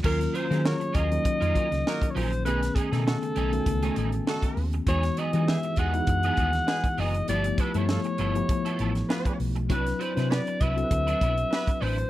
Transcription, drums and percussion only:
0.04 kick loud
0.04 crash loud
0.21 snare soft
0.21 closed hi-hat medium
0.35 closed hi-hat medium
0.51 snare soft
0.51 closed hi-hat medium
0.65 snare loud
0.81 closed hi-hat medium
0.94 kick loud
0.94 closed hi-hat medium
1.12 closed hi-hat medium
1.25 kick loud
1.25 closed hi-hat loud
1.42 closed hi-hat medium
1.55 kick medium
1.55 closed hi-hat medium
1.72 snare soft
1.72 closed hi-hat soft
1.87 snare loud
2.02 kick medium
2.02 closed hi-hat medium
2.16 open hi-hat medium
2.32 closed hi-hat medium
2.46 closed hi-hat medium
2.63 snare soft
2.63 closed hi-hat medium
2.76 kick medium
2.76 closed hi-hat medium
2.93 snare soft
2.93 closed hi-hat medium
3.08 snare loud
3.23 closed hi-hat soft
3.36 closed hi-hat medium
3.53 closed hi-hat medium
3.66 kick loud
3.66 closed hi-hat loud
3.82 closed hi-hat medium
3.96 closed hi-hat medium
4.12 closed hi-hat soft
4.27 snare loud
4.42 kick medium
4.42 closed hi-hat medium
4.57 open hi-hat medium
4.73 closed hi-hat medium
4.87 kick loud
4.87 closed hi-hat medium
5.03 snare soft
5.03 closed hi-hat medium
5.17 closed hi-hat medium
5.33 closed hi-hat medium
5.48 snare loud
5.63 closed hi-hat medium
5.76 kick medium
5.76 closed hi-hat medium
5.94 closed hi-hat medium
6.07 kick loud
6.07 closed hi-hat medium
6.23 closed hi-hat medium
6.37 kick medium
6.37 closed hi-hat medium
6.53 snare soft
6.53 closed hi-hat medium
6.68 snare loud
6.84 kick medium
6.84 closed hi-hat medium
6.98 open hi-hat medium
7.14 closed hi-hat medium
7.28 closed hi-hat medium
7.44 closed hi-hat medium
7.58 kick medium
7.58 closed hi-hat medium
7.74 closed hi-hat medium
7.89 snare loud
8.04 closed hi-hat soft
8.18 closed hi-hat medium
8.35 closed hi-hat medium
8.49 kick loud
8.49 closed hi-hat loud
8.66 closed hi-hat medium
8.79 closed hi-hat medium
8.95 snare soft
8.95 closed hi-hat medium
9.10 snare loud
9.25 kick medium
9.25 closed hi-hat medium
9.40 open hi-hat medium
9.56 closed hi-hat medium
9.70 kick loud
9.70 closed hi-hat medium
9.87 snare soft
9.87 closed hi-hat medium
10.01 closed hi-hat medium
10.17 snare soft
10.17 closed hi-hat medium
10.32 snare loud
10.47 closed hi-hat soft
10.61 kick loud
10.61 closed hi-hat medium
10.78 closed hi-hat medium
10.91 kick loud
10.91 closed hi-hat loud
11.08 closed hi-hat medium
11.21 kick medium
11.21 closed hi-hat medium
11.38 closed hi-hat medium
11.53 snare loud
11.67 kick loud
11.67 closed hi-hat medium
11.82 open hi-hat medium
11.98 closed hi-hat soft

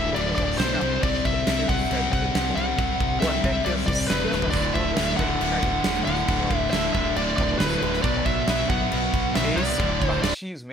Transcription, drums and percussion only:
0.16 crash medium
0.38 kick medium
0.38 crash medium
0.60 snare loud
0.60 crash medium
0.81 crash medium
1.03 kick loud
1.03 crash loud
1.25 kick medium
1.25 crash medium
1.47 snare loud
1.47 crash loud
1.69 kick loud
1.69 crash medium
1.91 crash medium
2.13 kick medium
2.13 crash medium
2.35 snare loud
2.35 crash medium
2.57 crash medium
2.79 kick loud
2.79 crash medium
3.00 kick loud
3.00 crash medium
3.22 snare loud
3.22 crash medium
3.44 kick medium
3.44 crash medium
3.66 crash medium
3.88 kick loud
3.88 crash medium
4.10 snare loud
4.10 crash medium
4.32 snare medium
4.42 floor tom medium
4.53 kick loud
4.53 crash loud
4.75 kick medium
4.75 crash medium
4.97 snare loud
4.97 crash loud
5.19 kick medium
5.19 crash medium
5.41 crash loud
5.62 kick loud
5.62 crash medium
5.84 snare loud
5.84 crash medium
6.07 crash medium
6.28 kick loud
6.28 crash medium
6.51 kick loud
6.51 crash medium
6.73 snare loud
6.73 crash medium
6.95 kick medium
6.95 crash medium
7.16 crash medium
7.38 kick loud
7.38 crash medium
7.60 snare loud
7.60 crash medium
7.82 crash medium
7.94 snare soft
8.04 kick loud
8.04 crash medium
8.26 kick medium
8.26 crash medium
8.48 snare loud
8.48 crash medium
8.70 kick loud
8.70 crash medium
8.92 crash medium
9.14 kick loud
9.14 crash medium
9.35 snare loud
9.35 crash medium
9.58 crash medium
9.80 kick loud
9.80 crash medium
10.02 kick loud
10.02 crash medium
10.24 snare loud
10.24 crash loud

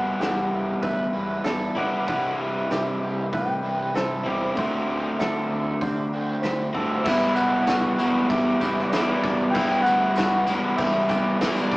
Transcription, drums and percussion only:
0.21 snare loud
0.21 open hi-hat soft
0.83 kick loud
0.83 open hi-hat medium
1.44 snare loud
1.44 open hi-hat soft
1.77 kick medium
2.08 kick loud
2.08 open hi-hat soft
2.71 snare loud
2.71 open hi-hat soft
3.33 kick loud
3.33 open hi-hat soft
3.95 snare loud
3.95 open hi-hat soft
4.26 kick medium
4.57 kick loud
4.57 open hi-hat soft
5.20 snare loud
5.20 open hi-hat soft
5.81 kick loud
5.81 open hi-hat medium
6.43 snare medium
6.43 open hi-hat medium
6.75 kick medium
7.06 kick loud
7.06 crash loud
7.06 crash medium
7.21 tambourine soft
7.36 tambourine medium
7.36 crash medium
7.67 snare loud
7.67 tambourine loud
7.67 crash medium
7.99 tambourine medium
7.99 crash medium
8.30 kick loud
8.30 crash medium
8.61 kick medium
8.61 tambourine medium
8.61 crash medium
8.78 snare soft
8.93 snare loud
8.93 tambourine loud
8.93 crash medium
9.24 kick medium
9.24 tambourine soft
9.24 crash medium
9.55 kick loud
9.55 crash loud
9.71 tambourine soft
9.86 tambourine medium
9.86 crash medium
10.16 snare loud
10.16 tambourine loud
10.16 crash medium
10.31 tambourine soft
10.47 tambourine medium
10.47 crash medium
10.78 kick loud
10.78 crash medium
11.09 kick medium
11.09 tambourine medium
11.09 crash medium
11.41 snare loud
11.41 tambourine medium
11.41 crash loud
11.56 tambourine medium
11.72 kick medium
11.72 tambourine soft
11.72 crash medium

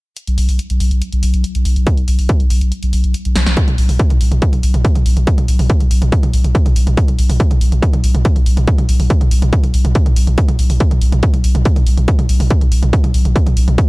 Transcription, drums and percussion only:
0.17 closed hi-hat medium
0.27 closed hi-hat medium
0.38 open hi-hat loud
0.49 open hi-hat medium
0.59 closed hi-hat medium
0.70 closed hi-hat medium
0.80 open hi-hat loud
0.91 closed hi-hat medium
1.02 closed hi-hat medium
1.13 closed hi-hat medium
1.23 open hi-hat loud
1.34 closed hi-hat medium
1.44 closed hi-hat medium
1.55 closed hi-hat medium
1.65 open hi-hat loud
1.76 closed hi-hat medium
1.87 kick loud
1.87 closed hi-hat medium
1.97 closed hi-hat medium
2.08 open hi-hat loud
2.19 open hi-hat medium
2.29 kick loud
2.29 closed hi-hat medium
2.40 closed hi-hat medium
2.50 open hi-hat loud
2.61 closed hi-hat medium
2.72 closed hi-hat medium
2.83 closed hi-hat medium
2.93 open hi-hat loud
3.04 closed hi-hat medium
3.14 closed hi-hat medium
3.25 closed hi-hat medium
3.36 snare medium
3.36 open hi-hat loud
3.46 snare medium
3.46 closed hi-hat medium
3.57 kick loud
3.57 closed hi-hat medium
3.68 closed hi-hat medium
3.68 mid tom medium
3.78 open hi-hat loud
3.89 mid tom medium
3.89 open hi-hat medium
3.99 kick loud
3.99 closed hi-hat medium
4.10 closed hi-hat medium
4.10 mid tom medium
4.21 open hi-hat loud
4.32 closed hi-hat medium
4.32 mid tom medium
4.42 kick loud
4.42 closed hi-hat medium
4.53 closed hi-hat medium
4.53 mid tom medium
4.63 open hi-hat loud
4.74 closed hi-hat medium
4.74 mid tom medium
4.85 kick loud
4.85 closed hi-hat medium
4.95 closed hi-hat medium
4.95 mid tom medium
5.06 open hi-hat loud
5.17 closed hi-hat medium
5.17 mid tom medium
5.27 kick loud
5.27 closed hi-hat medium
5.38 closed hi-hat medium
5.38 mid tom medium
5.48 open hi-hat loud
5.59 mid tom medium
5.59 open hi-hat medium
5.70 kick loud
5.70 closed hi-hat medium
5.80 closed hi-hat medium
5.80 mid tom medium
5.91 open hi-hat loud
6.02 closed hi-hat medium
6.02 mid tom medium
6.12 kick loud
6.12 closed hi-hat medium
6.23 closed hi-hat medium
6.23 mid tom medium
6.34 open hi-hat loud
6.44 closed hi-hat medium
6.44 mid tom medium
6.55 kick loud
6.55 closed hi-hat medium
6.66 closed hi-hat medium
6.66 mid tom medium
6.76 open hi-hat loud
6.87 closed hi-hat medium
6.87 mid tom medium
6.97 kick loud
6.97 closed hi-hat medium
7.08 closed hi-hat medium
7.08 mid tom medium
7.19 open hi-hat loud
7.30 mid tom medium
7.30 open hi-hat medium
7.40 kick loud
7.40 closed hi-hat medium
7.51 closed hi-hat medium
7.51 mid tom loud
7.61 open hi-hat loud
7.72 closed hi-hat medium
7.72 mid tom medium
7.82 kick loud
7.82 closed hi-hat medium
7.93 closed hi-hat medium
7.93 mid tom medium
8.04 open hi-hat loud
8.15 closed hi-hat medium
8.15 mid tom medium
8.25 kick loud
8.25 closed hi-hat medium
8.36 closed hi-hat medium
8.36 mid tom medium
8.46 open hi-hat loud
8.57 closed hi-hat medium
8.57 mid tom medium
8.67 kick loud
8.67 closed hi-hat medium
8.78 closed hi-hat medium
8.78 mid tom loud
8.89 open hi-hat loud
9.00 mid tom medium
9.00 open hi-hat medium
9.10 kick loud
9.10 closed hi-hat medium
9.21 closed hi-hat medium
9.21 mid tom loud
9.31 open hi-hat loud
9.42 closed hi-hat medium
9.42 mid tom medium
9.53 kick loud
9.53 closed hi-hat medium
9.64 closed hi-hat medium
9.64 mid tom medium
9.74 open hi-hat loud
9.85 closed hi-hat soft
9.85 mid tom medium
9.95 kick loud
9.95 closed hi-hat medium
10.06 closed hi-hat medium
10.06 mid tom loud
10.16 open hi-hat loud
10.27 closed hi-hat soft
10.27 mid tom medium
10.38 kick loud
10.38 closed hi-hat medium
10.49 closed hi-hat medium
10.49 mid tom loud
10.59 open hi-hat loud
10.70 mid tom medium
10.70 open hi-hat medium
10.80 kick loud
10.80 closed hi-hat medium
10.91 closed hi-hat medium
10.91 mid tom loud
11.02 open hi-hat loud
11.12 closed hi-hat soft
11.12 mid tom medium
11.23 kick loud
11.23 closed hi-hat medium
11.34 closed hi-hat soft
11.34 mid tom medium
11.44 open hi-hat loud
11.55 closed hi-hat soft
11.55 mid tom loud
11.65 kick loud
11.65 closed hi-hat medium
11.76 closed hi-hat soft
11.76 mid tom medium
11.87 open hi-hat loud
11.98 closed hi-hat soft
11.98 mid tom medium
12.08 kick loud
12.08 closed hi-hat medium
12.19 closed hi-hat soft
12.19 mid tom loud
12.29 open hi-hat loud
12.40 mid tom medium
12.40 open hi-hat medium
12.50 kick loud
12.50 closed hi-hat medium
12.61 closed hi-hat soft
12.61 mid tom medium
12.72 open hi-hat loud
12.83 closed hi-hat soft
12.83 mid tom medium
12.93 kick loud
12.93 closed hi-hat medium
13.04 closed hi-hat soft
13.04 mid tom medium
13.14 open hi-hat loud
13.25 closed hi-hat soft
13.25 mid tom medium
13.36 kick loud
13.36 closed hi-hat medium
13.47 closed hi-hat soft
13.47 mid tom medium
13.57 open hi-hat loud
13.68 closed hi-hat soft
13.68 mid tom medium
13.78 kick loud
13.78 closed hi-hat medium

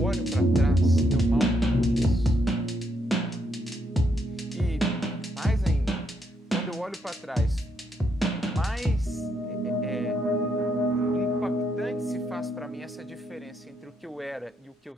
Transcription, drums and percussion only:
0.13 closed hi-hat medium
0.26 closed hi-hat soft
0.26 closed hi-hat medium
0.32 closed hi-hat medium
0.56 kick loud
0.56 closed hi-hat medium
0.77 closed hi-hat medium
0.98 closed hi-hat medium
1.11 closed hi-hat medium
1.19 kick medium
1.19 open hi-hat medium
1.41 snare loud
1.41 closed hi-hat medium
1.62 snare medium
1.62 closed hi-hat soft
1.83 closed hi-hat medium
1.96 closed hi-hat soft
1.96 closed hi-hat medium
2.02 kick loud
2.02 closed hi-hat medium
2.26 kick loud
2.26 closed hi-hat medium
2.47 snare medium
2.47 closed hi-hat soft
2.68 closed hi-hat medium
2.81 closed hi-hat soft
3.11 snare loud
3.11 closed hi-hat medium
3.32 closed hi-hat soft
3.54 closed hi-hat medium
3.66 closed hi-hat soft
3.66 closed hi-hat medium
3.72 closed hi-hat medium
3.96 kick loud
3.96 closed hi-hat medium
4.18 closed hi-hat soft
4.39 closed hi-hat medium
4.52 closed hi-hat soft
4.60 kick medium
4.81 snare loud
4.81 closed hi-hat medium
5.02 snare medium
5.02 closed hi-hat soft
5.24 closed hi-hat medium
5.37 closed hi-hat soft
5.37 closed hi-hat medium
5.42 kick loud
5.42 closed hi-hat medium
5.66 kick loud
5.66 closed hi-hat medium
5.88 snare medium
5.88 closed hi-hat medium
6.09 closed hi-hat medium
6.22 closed hi-hat soft
6.51 snare loud
6.51 closed hi-hat medium
6.73 closed hi-hat soft
6.94 closed hi-hat medium
7.07 closed hi-hat soft
7.07 closed hi-hat medium
7.12 closed hi-hat medium
7.36 kick loud
7.36 closed hi-hat medium
7.58 closed hi-hat medium
7.79 closed hi-hat medium
7.92 closed hi-hat soft
8.00 kick medium
8.21 snare loud
8.21 closed hi-hat medium
8.43 snare medium
8.43 closed hi-hat soft
8.56 kick medium
8.56 closed hi-hat soft
8.64 closed hi-hat medium
8.77 closed hi-hat soft
8.77 closed hi-hat medium
8.83 kick loud
8.83 closed hi-hat medium

